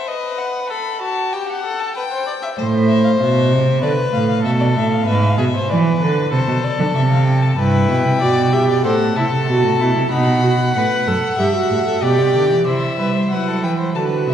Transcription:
0.07 B4 D#5
0.39 F#5
0.70 A4 B5
1.02 F#4 A5
1.33 G4 G5
1.49 F#5
1.64 A4
1.80 A5
1.95 B4 G5
2.12 C5
2.27 D5
2.42 E5
2.58 A2 C5
2.88 E5
3.04 F5
3.20 B2 E5
3.51 C3
3.82 D3 B4 D5
4.13 A2 F5
4.29 F5
4.44 B2 A4 E5
4.60 D5
4.75 A2 E5
4.92 F5
5.06 G#2 B4 E5
5.15 F5
5.23 E5
5.30 F5
5.38 B2 G#4 E5
5.54 C5
5.69 E3 B4 D5
6.01 D3 B4
6.32 C3 A4 C5
6.48 B2
6.64 D5
6.79 D3
6.95 C3 E5
7.11 F5
7.27 G5
7.42 A5
7.58 G2 E4 B4 G5
7.89 B2
8.05 C3
8.21 B2 F#4 D5
8.53 G4 E5
8.69 D5
8.84 A2 A4 C5 F#5
9.16 C3 E4 A4 A5
9.32 C3
9.48 B2 F#4
9.63 A2
9.79 B2 E4
9.95 C3
10.11 B2 D#4 F#5 B5
10.43 F#4
10.75 A2 B4 F#5
11.07 F#2 A4
11.39 G2 G4 E5
11.55 F#4
11.71 A2
11.87 A4
12.02 B2 G4 D5 G5
12.18 C3
12.35 D3
12.51 E3
12.67 C3 E4 C5 E5
12.99 G3 B4
13.16 C5
13.31 F#3 E4 B4 F#5
13.48 A4
13.63 E3 B4 G5
13.80 C5
13.95 D3 F#4 B4 A5
14.27 C3 E5

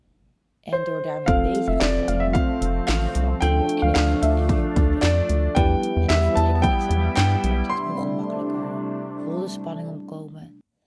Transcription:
0.73 C5
1.26 F1 F3 A3 C4 F4 A4 F5, kick, closed hi-hat
1.55 closed hi-hat
1.68 F1 E5
1.80 F1 D5, snare, closed hi-hat
2.08 F1 F5, closed hi-hat
2.20 E5
2.33 F5, kick, closed hi-hat
2.62 F1, closed hi-hat
2.87 A1 F5, snare, clap, closed hi-hat
3.15 C2, closed hi-hat
3.41 D2 A3 D4 F4 A4 G5, closed hi-hat
3.69 closed hi-hat
3.82 D2 F5
3.94 D2 F5, snare, closed hi-hat
4.22 D2 E5, closed hi-hat
4.49 kick, closed hi-hat
4.76 D2, kick, closed hi-hat
5.01 F2 D5, snare, clap, closed hi-hat
5.29 D2, closed hi-hat
5.55 E2 G3 B3 E4 G4 B4 G5, kick, closed hi-hat
5.83 closed hi-hat
5.97 E2
6.09 E2 E5, snare, closed hi-hat
6.35 E2 A5, closed hi-hat
6.55 A5
6.62 G5, kick, closed hi-hat
6.90 E2, closed hi-hat
7.16 G2 G5, snare, clap, closed hi-hat
7.44 B1, closed hi-hat
7.70 C3 A3 D4 C6

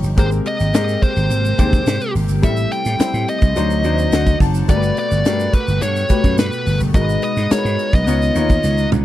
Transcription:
Already playing: F3 C#4 D#4 G4
0.03 G1, shaker
0.17 G#1 C3 G#3 A#3 G4 A#4 C5, kick, closed hi-hat, shaker
0.24 C4
0.31 shaker
0.46 D#5, closed hi-hat
0.60 G#1, snare, shaker
0.74 G#2 G#3 C4 G4 A#4 D#5, snare, closed hi-hat, shaker
0.88 shaker
1.02 C5, kick, closed hi-hat
1.16 G#1, snare, shaker
1.30 G#1, closed hi-hat, shaker
1.45 shaker
1.58 D#2 G#3 C4 G4 C5, kick, closed hi-hat, shaker
1.73 kick, shaker
1.86 G#2, snare, closed hi-hat, shaker
2.01 shaker
2.15 G#1, open hi-hat, shaker
2.28 G1, shaker
2.42 A1 G3 A3 B3 E4 A4 E5, kick, closed hi-hat, shaker
2.49 C4
2.57 shaker
2.72 G5, closed hi-hat
2.85 A2, snare, shaker
2.99 G3 C4 E4 C5 G5, muted slap bass stroke, snare, closed hi-hat, shaker
3.14 A2, shaker
3.28 D#5, closed hi-hat
3.42 C2, kick, shaker
3.56 D2 D#3 F#3 C4 D4 D#4 C5 F#5, closed hi-hat, shaker
3.71 shaker
3.84 D#2 F#3 D4 D#4 C5, closed hi-hat, shaker
3.99 shaker
4.12 D2 F#5, snare, closed hi-hat, shaker
4.27 kick, shaker
4.40 F#1 A5, kick, open hi-hat, shaker
4.54 shaker
4.68 G1 B2 A3 F#4 G4 A#4 D5, kick, closed hi-hat, shaker
4.76 B4
4.83 shaker
4.97 D5, closed hi-hat
5.11 G1, snare, shaker
5.25 G2 A3 F#4 G4 A#4, snare, closed hi-hat, shaker
5.33 B4
5.40 shaker
5.53 B4, kick, closed hi-hat
5.68 G1, shaker
5.82 G2 C#5, closed hi-hat, shaker
5.96 shaker
6.09 A3 F#4 G4 B4, kick, closed hi-hat, shaker
6.24 F#2, kick, shaker
6.38 G2 B4, snare, closed hi-hat, shaker
6.52 shaker
6.66 G1, open hi-hat, shaker
6.80 F#1, shaker
6.94 G#1 G#3 D#4 F#4 A#4 D#5, kick, closed hi-hat, shaker
7.01 B4
7.09 shaker
7.22 D#5, closed hi-hat
7.37 G#2, snare, shaker
7.50 G#3 D#4 F#4 A#4 C#5, muted slap bass stroke, snare, closed hi-hat, shaker
7.58 B4
7.65 G#2, shaker
7.79 closed hi-hat
7.93 B1 D#5, kick, snare, shaker
8.07 C#2 D#3 B3 D#4 F4 C#5, closed hi-hat, shaker
8.22 snare, shaker
8.35 D#2 B3 D#4 F4 C#5, closed hi-hat, shaker
8.49 kick, shaker
8.64 C#2, snare, shaker
8.78 shaker
8.92 C#2, mid tom, shaker

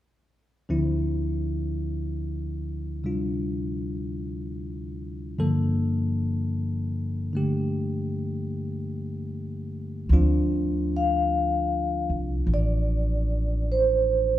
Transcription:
0.69 D2 D3 F3 C4 E4
3.04 C3 G3 D4 F4
5.38 G2 D3 F3 A#3 A4
7.33 D3 A3 G4
10.09 D2 F3 C4 D4
10.14 F4
10.97 F5
12.10 C2
12.47 A1
12.54 D5
13.72 C5

